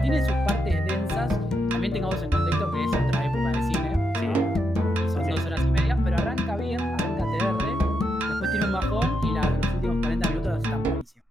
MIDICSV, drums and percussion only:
0, 0, Header, 1, 2, 480
1, 0, Start_track
1, 0, Tempo, 405954
1, 104, Time_signature, 4, 2, 24, 8
1, 13021, End_track
2, 0, Start_track
2, 0, Title_t, "Drums"
2, 103, Note_on_c, 9, 63, 38
2, 221, Note_off_c, 9, 63, 0
2, 336, Note_on_c, 9, 65, 63
2, 344, Note_on_c, 9, 63, 33
2, 454, Note_off_c, 9, 65, 0
2, 462, Note_off_c, 9, 63, 0
2, 573, Note_on_c, 9, 65, 92
2, 573, Note_on_c, 9, 66, 61
2, 580, Note_on_c, 9, 63, 101
2, 691, Note_off_c, 9, 65, 0
2, 691, Note_off_c, 9, 66, 0
2, 698, Note_off_c, 9, 63, 0
2, 823, Note_on_c, 9, 63, 36
2, 941, Note_off_c, 9, 63, 0
2, 1055, Note_on_c, 9, 65, 91
2, 1065, Note_on_c, 9, 63, 33
2, 1173, Note_off_c, 9, 65, 0
2, 1183, Note_off_c, 9, 63, 0
2, 1296, Note_on_c, 9, 65, 66
2, 1306, Note_on_c, 9, 63, 35
2, 1414, Note_off_c, 9, 65, 0
2, 1424, Note_off_c, 9, 63, 0
2, 1538, Note_on_c, 9, 66, 77
2, 1546, Note_on_c, 9, 63, 86
2, 1656, Note_off_c, 9, 66, 0
2, 1664, Note_off_c, 9, 63, 0
2, 1789, Note_on_c, 9, 63, 83
2, 1907, Note_off_c, 9, 63, 0
2, 2021, Note_on_c, 9, 65, 93
2, 2022, Note_on_c, 9, 63, 37
2, 2139, Note_off_c, 9, 65, 0
2, 2141, Note_off_c, 9, 63, 0
2, 2265, Note_on_c, 9, 63, 35
2, 2383, Note_off_c, 9, 63, 0
2, 2499, Note_on_c, 9, 65, 68
2, 2499, Note_on_c, 9, 66, 56
2, 2504, Note_on_c, 9, 63, 63
2, 2617, Note_off_c, 9, 65, 0
2, 2617, Note_off_c, 9, 66, 0
2, 2622, Note_off_c, 9, 63, 0
2, 2741, Note_on_c, 9, 65, 66
2, 2743, Note_on_c, 9, 63, 34
2, 2859, Note_off_c, 9, 65, 0
2, 2861, Note_off_c, 9, 63, 0
2, 2978, Note_on_c, 9, 65, 95
2, 2981, Note_on_c, 9, 63, 31
2, 2981, Note_on_c, 9, 64, 81
2, 3096, Note_off_c, 9, 65, 0
2, 3100, Note_off_c, 9, 63, 0
2, 3100, Note_off_c, 9, 64, 0
2, 3220, Note_on_c, 9, 63, 37
2, 3338, Note_off_c, 9, 63, 0
2, 3459, Note_on_c, 9, 63, 79
2, 3462, Note_on_c, 9, 65, 65
2, 3462, Note_on_c, 9, 66, 92
2, 3577, Note_off_c, 9, 63, 0
2, 3581, Note_off_c, 9, 65, 0
2, 3581, Note_off_c, 9, 66, 0
2, 3702, Note_on_c, 9, 63, 76
2, 3702, Note_on_c, 9, 65, 86
2, 3820, Note_off_c, 9, 63, 0
2, 3821, Note_off_c, 9, 65, 0
2, 3941, Note_on_c, 9, 63, 38
2, 4060, Note_off_c, 9, 63, 0
2, 4183, Note_on_c, 9, 63, 33
2, 4185, Note_on_c, 9, 65, 65
2, 4301, Note_off_c, 9, 63, 0
2, 4303, Note_off_c, 9, 65, 0
2, 4421, Note_on_c, 9, 63, 92
2, 4427, Note_on_c, 9, 65, 96
2, 4427, Note_on_c, 9, 66, 61
2, 4539, Note_off_c, 9, 63, 0
2, 4546, Note_off_c, 9, 65, 0
2, 4546, Note_off_c, 9, 66, 0
2, 4661, Note_on_c, 9, 63, 31
2, 4779, Note_off_c, 9, 63, 0
2, 4905, Note_on_c, 9, 63, 34
2, 4905, Note_on_c, 9, 65, 100
2, 5023, Note_off_c, 9, 63, 0
2, 5023, Note_off_c, 9, 65, 0
2, 5143, Note_on_c, 9, 63, 34
2, 5144, Note_on_c, 9, 65, 94
2, 5262, Note_off_c, 9, 63, 0
2, 5263, Note_off_c, 9, 65, 0
2, 5383, Note_on_c, 9, 63, 88
2, 5501, Note_off_c, 9, 63, 0
2, 5622, Note_on_c, 9, 63, 80
2, 5630, Note_on_c, 9, 66, 76
2, 5740, Note_off_c, 9, 63, 0
2, 5749, Note_off_c, 9, 66, 0
2, 5865, Note_on_c, 9, 65, 92
2, 5866, Note_on_c, 9, 63, 37
2, 5983, Note_off_c, 9, 65, 0
2, 5984, Note_off_c, 9, 63, 0
2, 6106, Note_on_c, 9, 63, 36
2, 6224, Note_off_c, 9, 63, 0
2, 6343, Note_on_c, 9, 63, 57
2, 6348, Note_on_c, 9, 65, 77
2, 6348, Note_on_c, 9, 66, 59
2, 6462, Note_off_c, 9, 63, 0
2, 6466, Note_off_c, 9, 65, 0
2, 6466, Note_off_c, 9, 66, 0
2, 6586, Note_on_c, 9, 65, 67
2, 6588, Note_on_c, 9, 63, 36
2, 6704, Note_off_c, 9, 65, 0
2, 6706, Note_off_c, 9, 63, 0
2, 6826, Note_on_c, 9, 63, 34
2, 6826, Note_on_c, 9, 64, 79
2, 6829, Note_on_c, 9, 65, 102
2, 6945, Note_off_c, 9, 63, 0
2, 6945, Note_off_c, 9, 64, 0
2, 6948, Note_off_c, 9, 65, 0
2, 7064, Note_on_c, 9, 63, 35
2, 7182, Note_off_c, 9, 63, 0
2, 7306, Note_on_c, 9, 63, 84
2, 7307, Note_on_c, 9, 65, 71
2, 7307, Note_on_c, 9, 66, 91
2, 7424, Note_off_c, 9, 63, 0
2, 7425, Note_off_c, 9, 65, 0
2, 7425, Note_off_c, 9, 66, 0
2, 7541, Note_on_c, 9, 65, 94
2, 7550, Note_on_c, 9, 63, 85
2, 7660, Note_off_c, 9, 65, 0
2, 7669, Note_off_c, 9, 63, 0
2, 7789, Note_on_c, 9, 63, 37
2, 7908, Note_off_c, 9, 63, 0
2, 8023, Note_on_c, 9, 65, 59
2, 8031, Note_on_c, 9, 63, 34
2, 8142, Note_off_c, 9, 65, 0
2, 8149, Note_off_c, 9, 63, 0
2, 8263, Note_on_c, 9, 65, 88
2, 8263, Note_on_c, 9, 66, 60
2, 8267, Note_on_c, 9, 63, 94
2, 8381, Note_off_c, 9, 65, 0
2, 8381, Note_off_c, 9, 66, 0
2, 8385, Note_off_c, 9, 63, 0
2, 8510, Note_on_c, 9, 63, 34
2, 8629, Note_off_c, 9, 63, 0
2, 8747, Note_on_c, 9, 65, 94
2, 8748, Note_on_c, 9, 63, 34
2, 8865, Note_off_c, 9, 65, 0
2, 8866, Note_off_c, 9, 63, 0
2, 8984, Note_on_c, 9, 65, 72
2, 8987, Note_on_c, 9, 63, 36
2, 9103, Note_off_c, 9, 65, 0
2, 9106, Note_off_c, 9, 63, 0
2, 9223, Note_on_c, 9, 66, 86
2, 9228, Note_on_c, 9, 63, 82
2, 9342, Note_off_c, 9, 66, 0
2, 9346, Note_off_c, 9, 63, 0
2, 9466, Note_on_c, 9, 63, 84
2, 9584, Note_off_c, 9, 63, 0
2, 9706, Note_on_c, 9, 65, 97
2, 9709, Note_on_c, 9, 63, 36
2, 9824, Note_off_c, 9, 65, 0
2, 9827, Note_off_c, 9, 63, 0
2, 9947, Note_on_c, 9, 63, 36
2, 10065, Note_off_c, 9, 63, 0
2, 10187, Note_on_c, 9, 63, 68
2, 10187, Note_on_c, 9, 65, 69
2, 10187, Note_on_c, 9, 66, 61
2, 10305, Note_off_c, 9, 63, 0
2, 10305, Note_off_c, 9, 65, 0
2, 10305, Note_off_c, 9, 66, 0
2, 10426, Note_on_c, 9, 65, 65
2, 10427, Note_on_c, 9, 63, 34
2, 10545, Note_off_c, 9, 63, 0
2, 10545, Note_off_c, 9, 65, 0
2, 10663, Note_on_c, 9, 65, 91
2, 10668, Note_on_c, 9, 63, 32
2, 10668, Note_on_c, 9, 64, 83
2, 10781, Note_off_c, 9, 65, 0
2, 10787, Note_off_c, 9, 63, 0
2, 10787, Note_off_c, 9, 64, 0
2, 10908, Note_on_c, 9, 63, 38
2, 10908, Note_on_c, 9, 64, 74
2, 11026, Note_off_c, 9, 63, 0
2, 11026, Note_off_c, 9, 64, 0
2, 11148, Note_on_c, 9, 65, 70
2, 11148, Note_on_c, 9, 66, 83
2, 11149, Note_on_c, 9, 63, 91
2, 11266, Note_off_c, 9, 65, 0
2, 11266, Note_off_c, 9, 66, 0
2, 11267, Note_off_c, 9, 63, 0
2, 11385, Note_on_c, 9, 65, 99
2, 11388, Note_on_c, 9, 63, 78
2, 11503, Note_off_c, 9, 65, 0
2, 11506, Note_off_c, 9, 63, 0
2, 11630, Note_on_c, 9, 63, 38
2, 11749, Note_off_c, 9, 63, 0
2, 11862, Note_on_c, 9, 65, 66
2, 11870, Note_on_c, 9, 63, 35
2, 11980, Note_off_c, 9, 65, 0
2, 11988, Note_off_c, 9, 63, 0
2, 12105, Note_on_c, 9, 65, 104
2, 12105, Note_on_c, 9, 66, 62
2, 12108, Note_on_c, 9, 63, 98
2, 12223, Note_off_c, 9, 65, 0
2, 12223, Note_off_c, 9, 66, 0
2, 12226, Note_off_c, 9, 63, 0
2, 12352, Note_on_c, 9, 63, 34
2, 12470, Note_off_c, 9, 63, 0
2, 12586, Note_on_c, 9, 65, 89
2, 12591, Note_on_c, 9, 63, 37
2, 12704, Note_off_c, 9, 65, 0
2, 12709, Note_off_c, 9, 63, 0
2, 12828, Note_on_c, 9, 65, 96
2, 12832, Note_on_c, 9, 63, 36
2, 12946, Note_off_c, 9, 65, 0
2, 12951, Note_off_c, 9, 63, 0
2, 13021, End_track
0, 0, End_of_file